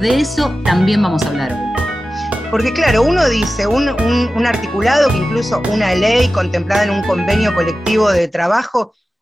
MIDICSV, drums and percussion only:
0, 0, Header, 1, 2, 480
1, 0, Start_track
1, 0, Tempo, 554529
1, 569, Time_signature, 4, 2, 24, 8
1, 7088, End_track
2, 0, Start_track
2, 0, Title_t, "Cajon"
2, 87, Note_on_c, 9, 38, 101
2, 174, Note_off_c, 9, 38, 0
2, 330, Note_on_c, 9, 36, 71
2, 330, Note_on_c, 9, 38, 30
2, 417, Note_off_c, 9, 36, 0
2, 417, Note_off_c, 9, 38, 0
2, 566, Note_on_c, 9, 36, 95
2, 653, Note_off_c, 9, 36, 0
2, 812, Note_on_c, 9, 38, 27
2, 898, Note_off_c, 9, 38, 0
2, 1053, Note_on_c, 9, 38, 101
2, 1139, Note_off_c, 9, 38, 0
2, 1295, Note_on_c, 9, 36, 70
2, 1295, Note_on_c, 9, 38, 30
2, 1381, Note_off_c, 9, 36, 0
2, 1381, Note_off_c, 9, 38, 0
2, 1536, Note_on_c, 9, 36, 96
2, 1536, Note_on_c, 9, 38, 29
2, 1623, Note_off_c, 9, 36, 0
2, 1623, Note_off_c, 9, 38, 0
2, 2010, Note_on_c, 9, 38, 103
2, 2096, Note_off_c, 9, 38, 0
2, 2248, Note_on_c, 9, 36, 71
2, 2248, Note_on_c, 9, 38, 29
2, 2335, Note_off_c, 9, 36, 0
2, 2335, Note_off_c, 9, 38, 0
2, 2487, Note_on_c, 9, 36, 87
2, 2573, Note_off_c, 9, 36, 0
2, 2721, Note_on_c, 9, 38, 27
2, 2808, Note_off_c, 9, 38, 0
2, 2965, Note_on_c, 9, 38, 102
2, 3051, Note_off_c, 9, 38, 0
2, 3208, Note_on_c, 9, 36, 70
2, 3208, Note_on_c, 9, 38, 29
2, 3295, Note_off_c, 9, 36, 0
2, 3295, Note_off_c, 9, 38, 0
2, 3452, Note_on_c, 9, 36, 98
2, 3452, Note_on_c, 9, 38, 30
2, 3538, Note_off_c, 9, 36, 0
2, 3538, Note_off_c, 9, 38, 0
2, 3928, Note_on_c, 9, 38, 94
2, 4014, Note_off_c, 9, 38, 0
2, 4171, Note_on_c, 9, 36, 68
2, 4171, Note_on_c, 9, 38, 28
2, 4258, Note_off_c, 9, 36, 0
2, 4258, Note_off_c, 9, 38, 0
2, 4409, Note_on_c, 9, 36, 91
2, 4496, Note_off_c, 9, 36, 0
2, 4648, Note_on_c, 9, 38, 29
2, 4734, Note_off_c, 9, 38, 0
2, 4886, Note_on_c, 9, 38, 91
2, 4972, Note_off_c, 9, 38, 0
2, 5126, Note_on_c, 9, 36, 66
2, 5126, Note_on_c, 9, 38, 29
2, 5213, Note_off_c, 9, 36, 0
2, 5213, Note_off_c, 9, 38, 0
2, 5362, Note_on_c, 9, 36, 95
2, 5362, Note_on_c, 9, 38, 29
2, 5448, Note_off_c, 9, 36, 0
2, 5448, Note_off_c, 9, 38, 0
2, 5841, Note_on_c, 9, 38, 95
2, 5928, Note_off_c, 9, 38, 0
2, 6083, Note_on_c, 9, 36, 62
2, 6083, Note_on_c, 9, 38, 25
2, 6170, Note_off_c, 9, 36, 0
2, 6170, Note_off_c, 9, 38, 0
2, 6322, Note_on_c, 9, 36, 87
2, 6322, Note_on_c, 9, 38, 26
2, 6408, Note_off_c, 9, 36, 0
2, 6408, Note_off_c, 9, 38, 0
2, 6807, Note_on_c, 9, 38, 95
2, 6894, Note_off_c, 9, 38, 0
2, 7043, Note_on_c, 9, 36, 65
2, 7043, Note_on_c, 9, 38, 26
2, 7088, Note_off_c, 9, 36, 0
2, 7088, Note_off_c, 9, 38, 0
2, 7088, End_track
0, 0, End_of_file